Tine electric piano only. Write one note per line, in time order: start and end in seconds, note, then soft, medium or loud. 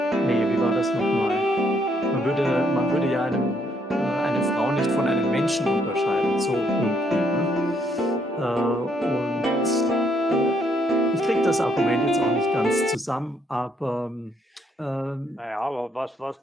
0.12 0.53 G3 medium
0.12 0.53 A#3 medium
0.12 0.53 C4 medium
0.12 0.53 E4 loud
0.57 0.70 G3 medium
0.57 0.70 A#3 medium
0.57 0.70 C4 medium
0.57 0.71 E4 medium
0.99 1.15 G3 medium
0.99 1.15 A#3 medium
0.99 1.16 C4 medium
0.99 1.16 E4 medium
1.57 1.74 G3 medium
1.57 1.74 A#3 medium
1.57 1.74 C4 medium
1.57 1.74 E4 medium
2.02 2.16 G3 medium
2.02 2.16 A#3 medium
2.02 2.16 C4 medium
2.02 2.16 E4 medium
2.44 2.86 F3 medium
2.44 2.86 C4 medium
2.44 2.86 D4 medium
2.44 2.86 E4 loud
2.89 3.03 F3 medium
2.89 3.03 C4 medium
2.89 3.03 D4 medium
2.89 3.03 E4 medium
3.32 3.48 G3 medium
3.32 3.48 A3 medium
3.32 3.48 A#3 medium
3.32 3.48 C4 medium
3.32 3.49 F4 medium
3.90 4.07 G3 medium
3.90 4.07 A3 medium
3.90 4.07 A#3 medium
3.90 4.07 C4 medium
3.90 4.07 F4 medium
4.35 4.49 G3 medium
4.35 4.49 A3 medium
4.35 4.49 A#3 medium
4.35 4.49 C4 medium
4.35 4.49 F4 medium
4.78 5.19 G3 medium
4.78 5.19 A#3 medium
4.78 5.19 C4 medium
4.78 5.19 E4 loud
5.23 5.36 G3 medium
5.23 5.36 A#3 medium
5.23 5.37 C4 medium
5.23 5.37 E4 medium
5.65 5.81 G3 medium
5.65 5.82 A#3 medium
5.65 5.82 C4 medium
5.65 5.82 E4 medium
6.23 6.40 G3 medium
6.23 6.40 A#3 medium
6.23 6.40 C4 medium
6.23 6.40 E4 medium
6.68 6.82 G3 medium
6.68 6.82 A#3 medium
6.68 6.82 C4 medium
6.68 6.82 E4 medium
7.11 7.52 F3 medium
7.11 7.52 C4 medium
7.11 7.52 D4 medium
7.11 7.52 E4 loud
7.56 7.69 F3 medium
7.56 7.69 C4 medium
7.56 7.69 D4 medium
7.56 7.70 E4 medium
7.98 8.14 A#3 medium
7.98 8.14 C4 medium
7.98 8.15 F4 medium
7.98 8.15 G4 medium
7.98 8.15 A4 medium
8.56 8.73 A#3 medium
8.56 8.73 C4 medium
8.56 8.73 F4 medium
8.56 8.73 G4 medium
8.56 8.73 A4 medium
9.01 9.15 A#3 medium
9.01 9.15 C4 medium
9.01 9.15 F4 medium
9.01 9.15 G4 medium
9.01 9.15 A4 medium
9.44 9.85 A#3 loud
9.44 9.85 C4 medium
9.44 9.85 E4 medium
9.44 9.85 G4 loud
9.89 10.02 A#3 medium
9.89 10.02 C4 medium
9.89 10.03 E4 medium
9.89 10.03 G4 medium
10.31 10.47 A#3 medium
10.31 10.48 C4 medium
10.31 10.48 E4 medium
10.31 10.48 G4 medium
10.89 11.06 A#3 medium
10.89 11.06 C4 medium
10.89 11.06 E4 medium
10.89 11.06 G4 medium
11.34 11.48 A#3 medium
11.34 11.48 C4 medium
11.34 11.48 E4 medium
11.34 11.48 G4 medium
11.77 12.18 C4 medium
11.77 12.18 D4 medium
11.77 12.18 E4 medium
11.77 12.18 F4 loud
12.22 12.35 C4 medium
12.22 12.35 D4 medium
12.22 12.36 E4 medium
12.22 12.36 F4 medium
12.64 12.80 A#3 medium
12.64 12.81 C4 medium
12.64 12.81 F4 medium
12.64 12.81 G4 medium
12.64 12.81 A4 medium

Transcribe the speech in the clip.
nee, wie war das nochmal? Man würde, man würde ja einem, äh, eine Frau nicht von einem Menschen unterscheiden, so irgendwie. Ne? Äh, und mhm. äh, ich kriege das Argument jetzt auch nicht ganz zusammen, aber ähm, naja, aber was, was